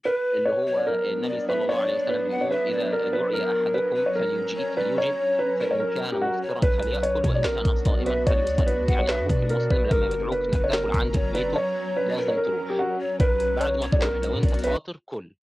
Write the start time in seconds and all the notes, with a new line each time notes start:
0.05 F#3 B3 D4 A#4 B4
0.16 B4
0.45 C#5
0.67 C#5
0.77 D5
0.87 A#4
1.28 D5
1.49 B4 E5
1.69 C#5 D5
2.09 B4
2.31 F#5
2.41 C#5
2.51 B4 E5
2.72 D5
2.93 A#4
3.13 B4
3.33 C#4 A#4 A#5
3.74 B4
3.95 B4
4.06 C#5
4.15 A#4
4.57 C#5
4.77 B4 D5
4.98 C#5
5.39 B4
5.60 A#4
5.71 C#5
5.80 A#4
6.12 G4
6.21 F#4
6.42 C#5
6.62 B1 B3 D4 F#4 B4, kick, closed hi-hat
6.82 closed hi-hat
7.03 C#5, closed hi-hat
7.24 B2 C#5, kick, closed hi-hat
7.34 D5
7.44 A#1 A#4, snare, clap, closed hi-hat
7.65 B1, kick, closed hi-hat
7.85 B1 D5, kick, closed hi-hat
8.06 B4 E5, closed hi-hat
8.27 B1 C#5 D5, kick, closed hi-hat
8.47 D2, closed hi-hat, open hi-hat
8.58 B1, kick, closed hi-hat
8.67 B4, closed hi-hat
8.79 D2
8.88 B1 F#5, kick, closed hi-hat
8.99 C#5
9.08 B4 E5, snare, clap, closed hi-hat
9.20 F#2
9.29 B2 D5, kick, closed hi-hat
9.49 A#4, closed hi-hat
9.71 B1 B4, kick
9.91 F#1 F#3 C#4 A#4 A#5, kick, closed hi-hat
10.11 closed hi-hat
10.32 B4, closed hi-hat
10.53 F#1 B4, kick, closed hi-hat
10.64 C#5
10.72 A#4, snare, clap, closed hi-hat
10.84 A#1
10.94 F#1, kick, closed hi-hat
11.14 F#1 C#5, kick, closed hi-hat
11.34 B4 D5, closed hi-hat
11.55 C#5
11.96 B4
12.17 A#4
12.28 C#5
12.37 A#4
12.70 G4
12.79 F#4
12.99 C#5
13.20 B1 B3 D4 F#4 B4, kick, closed hi-hat
13.40 closed hi-hat
13.60 C#5, closed hi-hat
13.82 C#5, closed hi-hat
13.92 B1 D5, kick
14.01 A#4, snare, clap, closed hi-hat
14.23 closed hi-hat
14.33 B2
14.43 B1 D5, kick, closed hi-hat
14.49 closed hi-hat
14.54 closed hi-hat
14.59 closed hi-hat
14.64 B4 E5, closed hi-hat